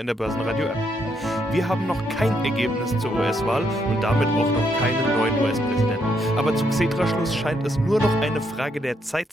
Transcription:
0.25 A1 A2 E3 A3 C#4 E4 C#5 A5
0.50 A1 A2
0.62 A2
0.73 A1 A2 E4 E5
0.99 A1 A2
1.05 B3 B4
1.20 A1 A2 E3 A3 C#4 E4 C#5
1.24 C#5
1.35 A2
1.47 A1 A2
1.59 A2
1.70 A1 A2 C#4 C#5
1.83 A2
1.95 A1 A2
2.05 A2 D4 D5
2.18 A1 A2 E3 B3 C#4 E4 B4 C#5
2.44 A1 A2
2.55 A2
2.65 A1 A2 B3 B4
2.91 A1 A2
3.02 A3 A4
3.11 A1 A2 G3 B3 E4 G4
3.16 E3
3.26 A2
3.38 A1 A2
3.49 A2
3.62 A1 A2
3.73 A2
3.86 A1 A2
3.97 A2
4.07 A1 A2 G3 B3 D4 G4 D5
4.33 A1 A2
4.44 A2
4.56 A1 A2 E4 E5
4.80 A1 A2
5.02 A1 A2 G3 B3 D4 D5
5.17 A2
5.28 A1 A2
5.35 C#4 C#5
5.40 A2
5.51 A1 A2 B3 B4
5.63 A2
5.76 A1 A2
5.89 A2
6.00 A1 A2 E3 A3 C#4 E4 A4 C#5
6.25 A1 A2
6.38 A2
6.50 A1 C#3
6.76 A1
7.00 A1 E3 A3 C#4
7.26 A1
7.34 B2
7.50 A1 C#3
7.76 A1
7.99 A1 A2 E3 A3 C#4 A4 A5

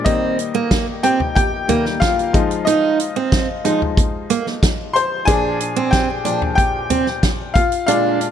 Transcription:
0.05 D#3 G3 A#3 C4 D#4 D#5, kick, closed hi-hat
0.39 closed hi-hat
0.55 A#3
0.71 kick, snare, closed hi-hat
1.03 C4 G4 G5, closed hi-hat
1.20 floor tom
1.35 G4 G5, kick, closed hi-hat
1.68 D#3 G3 A#3, closed hi-hat, floor tom
1.86 snare
2.00 F4 F5, kick, snare, closed hi-hat
2.19 closed hi-hat
2.33 F3 G#3 D#4, kick, closed hi-hat
2.51 closed hi-hat
2.65 D#4 D#5, closed hi-hat
3.00 closed hi-hat
3.16 C4
3.32 kick, snare, closed hi-hat
3.64 F3 G#3 D#4, closed hi-hat
3.82 floor tom
3.97 kick, closed hi-hat
4.30 A#3, closed hi-hat
4.47 snare
4.63 kick, snare, closed hi-hat
4.93 C5 C6, closed hi-hat
5.25 A#2 F3 D4 G#4 G#5, kick, closed hi-hat
5.60 closed hi-hat
5.76 C4
5.91 G4 G5, kick, snare, closed hi-hat
6.24 A#2 F3 D4, closed hi-hat
6.42 floor tom
6.55 G4 G5, kick, closed hi-hat
6.90 C4, closed hi-hat, floor tom
7.06 snare
7.23 kick, snare, closed hi-hat
7.54 F4 F5, kick, closed hi-hat
7.72 closed hi-hat
7.87 A#2 G#3 D4 F4 F5, closed hi-hat
8.21 closed hi-hat

